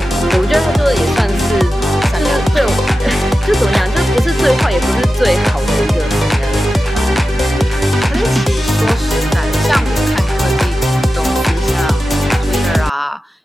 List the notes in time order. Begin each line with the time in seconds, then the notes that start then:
0.00 F3 G#3 C4 F4 G4, clap, closed hi-hat
0.11 F1 F4, open hi-hat
0.21 F3 G#3 C4 F4 G4, closed hi-hat
0.32 G#4 C5, kick, clap, closed hi-hat
0.43 F3 G#3 C4 F4 G4, closed hi-hat
0.54 F1 G#4 B4, open hi-hat
0.64 F3 G#3 C4 F4 G4, closed hi-hat
0.75 F4 G#4, kick, closed hi-hat
0.86 F3 G#3 C4 F4 G4, open hi-hat
0.96 F1 F4, open hi-hat
1.07 F3 G#3 C4 D#4 G4, closed hi-hat
1.18 F4, kick, clap, closed hi-hat
1.29 F3 G#3 C4 F4 G4, closed hi-hat
1.39 F1 F4, open hi-hat
1.50 F3 G#3 C4 F4 G4, closed hi-hat
1.61 B4 D5, kick, closed hi-hat
1.71 D3 G3 B3 G4, closed hi-hat
1.82 G1 G4, open hi-hat
1.93 D3 G3 B3 G4, closed hi-hat
2.03 B4 D5, kick, clap, closed hi-hat
2.14 D3 G3 B3 G4, open hi-hat
2.25 G1 G4 C5, open hi-hat
2.36 D3 G3 B3 G4, closed hi-hat
2.46 G4 B4, kick, closed hi-hat
2.57 D3 G3 B3 G4, closed hi-hat
2.68 G1 G4, open hi-hat
2.78 D3 G3 B3 G4 C5, closed hi-hat
2.89 G4, kick, clap, closed hi-hat
3.00 D3 G3 B3 G4 B4, closed hi-hat
3.11 G1 G4, open hi-hat
3.21 D3 G3 B3 G4, closed hi-hat
3.32 B4 D5, kick, closed hi-hat
3.43 D3 G3 C4 G4, clap, closed hi-hat
3.53 C2 G4, open hi-hat
3.64 D3 G3 C4 G4, closed hi-hat
3.75 B4 D5, kick, clap, closed hi-hat
3.85 D3 G3 C4 G4, closed hi-hat
3.96 C2 G4 C5, open hi-hat
4.07 D3 G3 C4 G4, closed hi-hat
4.18 G4 C5, kick, closed hi-hat
4.28 D3 G3 C4 G4, open hi-hat
4.39 C2 G4, open hi-hat
4.50 D3 G3 C4 G4 C5, closed hi-hat
4.61 kick, clap, closed hi-hat
4.71 D3 G3 C4 G4 B4, closed hi-hat
4.82 C2 G4, open hi-hat
4.93 D3 G3 C4 G4, closed hi-hat
5.03 C5 D#5, kick, closed hi-hat
5.14 C3 D#3 G#3 D#4 G#4, closed hi-hat
5.25 G#1 G#4, open hi-hat
5.36 C3 D#3 G#3 D#4 G#4, closed hi-hat
5.46 C5 D#5, kick, clap, closed hi-hat
5.57 C3 D#3 G#3 D#4 G#4, open hi-hat
5.68 G#1 B4 D5, open hi-hat
5.79 C3 D#3 G#3 D#4 G#4, closed hi-hat
5.89 C5 D#5, kick, closed hi-hat
6.00 C3 D#3 G#3 D#4 G#4, closed hi-hat
6.11 G#1 G#4, open hi-hat
6.21 C3 D#3 G#3 D#4 B4 D5, closed hi-hat
6.32 G#4, kick, clap, closed hi-hat
6.43 C3 D#3 G#3 D#4 G#4 C5, closed hi-hat
6.53 G#1 G#4, open hi-hat
6.64 C3 D#3 G#3 D#4 G#4, closed hi-hat
6.75 B4 D5, kick, closed hi-hat
6.86 C3 G3 D4 G4, clap, closed hi-hat
6.96 C2 G4, open hi-hat
7.07 C3 G3 D4 G4, closed hi-hat
7.18 B4 D5, kick, clap, closed hi-hat
7.28 C3 G3 D4 G4, closed hi-hat
7.39 C2 G4 C5, open hi-hat
7.50 C3 G3 D4 G4, closed hi-hat
7.61 G4 B4, kick, closed hi-hat
7.71 C3 G3 D4 G4, clap, open hi-hat
7.82 G1 G4, open hi-hat
7.93 C3 G3 B3 D4 G4, closed hi-hat
8.04 kick, snare, clap, closed hi-hat
8.14 C3 G3 B3 D4 G4, snare, closed hi-hat
8.25 C2 G4, open hi-hat
8.36 C3 G3 D4 G4, snare, closed hi-hat
8.46 G#4 C5, kick, closed hi-hat, crash, ride, shaker
8.57 C3 D#3 G#3 D#4, closed hi-hat
8.68 G#1 D#4, open hi-hat, shaker
8.78 C3 D#3 G#3 D#4, closed hi-hat, shaker
8.89 G#4 C5, kick, clap, closed hi-hat, ride, shaker
8.99 C3 D#3 G#3 D#4, open hi-hat
9.11 G#1 G#4 B4, open hi-hat, shaker
9.21 C3 D#3 G#3 D#4, closed hi-hat, shaker
9.32 G#4 B4, kick, closed hi-hat, ride, shaker
9.43 C3 D#3 G#3 D#4, closed hi-hat
9.53 G#1 D#4, open hi-hat, shaker
9.64 C3 D#3 G#3 D#4 G#4 B4, closed hi-hat, shaker
9.74 D#4, kick, clap, closed hi-hat, ride, shaker
9.86 C3 D#3 G#3 C4 D#4 G#4, closed hi-hat
9.96 G#1 D#4, open hi-hat, shaker
10.06 C3 D#3 G#3 D#4, closed hi-hat, shaker
10.18 B4 D5, kick, closed hi-hat, ride, shaker
10.28 D3 G3 C4 G4, clap, closed hi-hat
10.39 C2 G4, open hi-hat, shaker
10.49 D3 G3 C4 G4, closed hi-hat, shaker
10.61 B4 D5, kick, clap, closed hi-hat, ride, shaker
10.71 D3 G3 C4 G4, closed hi-hat
10.82 C2 G4 C5, open hi-hat, shaker
10.93 D3 G3 C4 G4, closed hi-hat, shaker
11.03 G4 C5, kick, closed hi-hat, ride, shaker
11.14 D3 G3 C4 G4, open hi-hat
11.24 C2 G4, open hi-hat, shaker
11.36 D3 G3 C4 G4 C5, closed hi-hat, shaker
11.46 G4, kick, clap, closed hi-hat, ride, shaker
11.57 D3 G3 C4 G4 B4, closed hi-hat
11.68 C2 G4, open hi-hat, shaker
11.78 D3 G3 C4 G4, closed hi-hat, shaker
11.89 G4 B4, kick, closed hi-hat, ride, shaker
12.00 D3 G3 B3 D4 G4, closed hi-hat
12.11 G1 D4, open hi-hat, shaker
12.21 D3 G3 B3 D4 G4, closed hi-hat, shaker
12.32 G4 B4, kick, clap, closed hi-hat, ride, shaker
12.43 D3 G3 B3 D4 G4, open hi-hat
12.53 G1 B3 G#4, open hi-hat, shaker
12.64 D3 G3 B3 D4 G4, closed hi-hat, shaker
12.75 B3 G4, kick, closed hi-hat, ride, shaker
12.86 D3 G3 B3 D4 G4, closed hi-hat